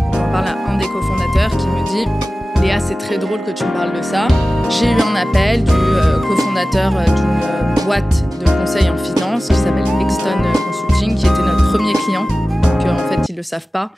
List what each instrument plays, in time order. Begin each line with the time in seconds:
Already playing: fingered electric bass G#1, grand piano A#3 C4 D#4 G4, vibraphone A#4 F5, flute G5
0.02 vibraphone A#5
0.12 grand piano G3 A#3 C4 D#4, flute G#5, closed hi-hat
0.46 muted fingered electric bass stroke, closed hi-hat
0.67 fingered electric bass C2
0.82 flute C6, cross-stick, closed hi-hat
1.02 fingered electric bass G#1
1.17 fingered electric bass E1, closed hi-hat
1.36 kick
1.51 fingered electric bass F1, grand piano G3 G#3 C4 D#4, flute A#5, closed hi-hat
1.86 closed hi-hat
2.06 fingered electric bass G#1, flute G#5
2.21 cross-stick, closed hi-hat
2.41 muted fingered electric bass stroke
2.55 fingered electric bass F1, grand piano G#3 C4 D#4 F4, kick, closed hi-hat
3.09 clean electric guitar C#4 A#4
3.25 clean electric guitar C4 G#4
3.60 grand piano D#2 G3 A#3 C#4 F4 G5, clean electric guitar F4
3.79 clean electric guitar G3 D#4, grand piano F5
4.29 fingered electric bass G#1, tonewheel organ C3 G3 A#3 G4, grand piano G3 A#3 C4 D#4, flute A#5, kick, crash
4.63 grand piano G3 A#3 C4 D#4, vibraphone F5, closed hi-hat
4.83 fingered electric bass A#1, flute C6
4.99 snare, closed hi-hat
5.34 fingered electric bass G#1, flute C6, kick, closed hi-hat
5.53 snare
5.67 grand piano G3 A#3 C4 D#4, flute D#6, kick, closed hi-hat
6.02 kick, closed hi-hat
6.23 flute C6
6.38 snare, closed hi-hat
6.73 fingered electric bass C2, flute A#5, closed hi-hat
6.92 flute G#5
7.07 fingered electric bass C#2, tonewheel organ C#3 C4 D#4 F4, grand piano G#3 C4 D#4 F4, kick, closed hi-hat
7.41 grand piano G#3 C4 D#4 F4, closed hi-hat
7.61 fingered electric bass A#1
7.76 muted fingered electric bass stroke, snare, closed hi-hat
7.96 fingered electric bass G#1
8.11 kick, closed hi-hat
8.30 snare
8.45 grand piano G#3 C4 D#4 F4, kick, closed hi-hat
8.80 kick, closed hi-hat
9.16 snare, closed hi-hat
9.35 snare
9.50 fingered electric bass C2, tonewheel organ D#3 F3 G4, grand piano G#3 C4 D#4 G4, kick, closed hi-hat
9.85 flute A#5, closed hi-hat
10.19 grand piano G#3 C4 D#4 F4, closed hi-hat
10.27 grand piano G4
10.32 flute B5
10.39 fingered electric bass A#1, flute C6
10.54 snare, closed hi-hat
10.89 fingered electric bass C2, flute C6, kick, closed hi-hat
11.09 snare
11.23 grand piano G#3 C4 D#4 G4, flute D#6, kick, closed hi-hat
11.58 kick, closed hi-hat
11.79 flute C6
11.94 snare, closed hi-hat
12.29 fingered electric bass A1, flute A#5, closed hi-hat
12.49 flute G#5
12.62 fingered electric bass A#1, tonewheel organ C#3 C5, grand piano C4 C#4 D#4 G#4, kick, closed hi-hat
12.97 grand piano C4 C#4 D#4 G#4, closed hi-hat
13.17 fingered electric bass D#2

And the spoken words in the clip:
J'en parle à un des cofondateurs qui me dit Léa, c'est très drôle que tu me parles de ça. J'ai eu un appel du euh, cofondateur euh, d'une boîte de conseil en finance qui s'appelle Exton Consulting, qui était notre premier client. Donc euh, en fait, ils le savent pas.